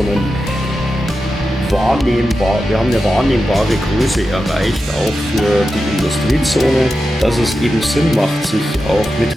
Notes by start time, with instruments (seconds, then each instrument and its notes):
Already playing: fingered electric bass C2, distorted electric guitar C3 A4
0.15 fingered electric bass C2, distorted electric guitar E3, clean electric guitar B4
0.46 fingered electric bass C2, distorted electric guitar G3, clean electric guitar C5, crash
0.77 fingered electric bass C2, distorted electric guitar E4
1.08 fingered electric bass C2, distorted electric guitar A4, clean electric guitar D5, snare, crash
1.39 fingered electric bass C2, distorted electric guitar E4
1.70 fingered electric bass C2, distorted electric guitar A3, clean electric guitar C5, kick, crash
2.00 fingered electric bass C2, distorted electric guitar G3, clean electric guitar D5, kick
2.30 fingered electric bass G1, distorted electric guitar G3, kick, crash
2.62 fingered electric bass G1, distorted electric guitar D4
2.92 fingered electric bass G1, distorted electric guitar D4, crash
3.23 fingered electric bass G1, distorted electric guitar B3
3.52 fingered electric bass G1, distorted electric guitar A4, snare
3.69 snare
3.84 fingered electric bass G1, distorted electric guitar B3
4.00 snare
4.14 fingered electric bass G1, distorted electric guitar G3, kick, snare
4.45 fingered electric bass G1, distorted electric guitar D4, snare
4.62 snare
4.76 fingered electric bass D2, distorted electric guitar D3, kick, crash
5.06 fingered electric bass D2, distorted electric guitar D4, ride
5.36 fingered electric bass D2, distorted electric guitar D3, clean electric guitar F#5, ride
5.67 distorted electric guitar D4, ride
5.72 clean electric guitar E5
5.98 fingered electric bass D2, distorted electric guitar F#4, snare, ride
6.02 clean electric guitar D5
6.29 fingered electric bass D2, distorted electric guitar A4, kick, ride
6.58 fingered electric bass D2, distorted electric guitar F#4, ride
6.63 clean electric guitar B4
6.89 fingered electric bass D2, distorted electric guitar A4, ride
7.21 fingered electric bass D2, distorted electric guitar D3, clean electric guitar A4, kick, ride
7.51 fingered electric bass D2, distorted electric guitar D4, ride
7.81 fingered electric bass D2, distorted electric guitar D3, clean electric guitar D5, ride
8.12 fingered electric bass D3, distorted electric guitar D4, ride
8.43 fingered electric bass D3, distorted electric guitar F#4, clean electric guitar D5, snare, ride
8.74 fingered electric bass D2, distorted electric guitar A4, kick, ride
9.04 fingered electric bass D2, distorted electric guitar F#4, clean electric guitar D5, ride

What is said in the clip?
einen wahrnehmbar, wir haben eine wahrnehmbare Größe erreicht, auch für die Industriezone, dass es eben Sinn macht, sich auch mit